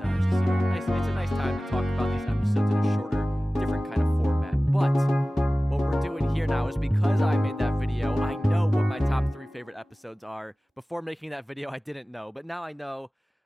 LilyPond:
<<
  \new Staff \with { instrumentName = "Steel pan" } { \time 4/4 \key des \major \tempo 4 = 107 r8 <bes des' ges'>16 <bes des' ges'>16 <bes des' ges'>16 r16 <bes des' f'>8 r16 <bes des' aes'>16 <bes des' ges'>16 r16 <bes des' ges'>16 r16 <bes des' ges'>8 | r8 <c' ees' aes'>16 <c' ees' aes'>16 <c' ees' aes'>16 r16 <c' ees' aes'>8 r16 <c' ees' aes'>16 <c' ees' aes'>16 r16 <c' ees' aes'>16 r16 <c' ees' aes'>8 | r8 <des' f' aes'>16 <des' f' aes'>16 <des' f' aes'>16 r16 <des' f' aes'>8 r16 <des' f' aes'>16 <des' f' bes'>16 r16 <des' f' aes'>16 r16 <des' f' bes'>8 | r8 <c' ees' aes'>16 <c' ees' bes'>16 <c' ees' aes'>16 r16 <c' ees' aes'>8 r16 <c' ees' aes'>16 <c' ees' aes'>16 r16 <c' ees' aes'>16 r16 <c' ees' ges'>8 |
<des' f' aes'>8 r2. r8 | }
  \new Staff \with { instrumentName = "Horn section" } { \time 4/4 \key des \major bes8. <c c'>16 <des des'>8 <ees ees'>8 <des des'>8. bes4~ bes16~ | bes8. r2. r16 | r1 | r1 |
aes8 r2. r8 | }
  \new Staff \with { instrumentName = "Fingered electric bass" } { \clef bass \time 4/4 \key des \major ges,,16 ges,4~ ges,16 ges,,4. ges,,4 | aes,,16 aes,4~ aes,16 aes,,4. ees,4 | des,16 des4~ des16 des,4. aes,,4 | aes,,16 aes,4~ aes,16 aes,,4. aes,4 |
des,8 r2. r8 | }
>>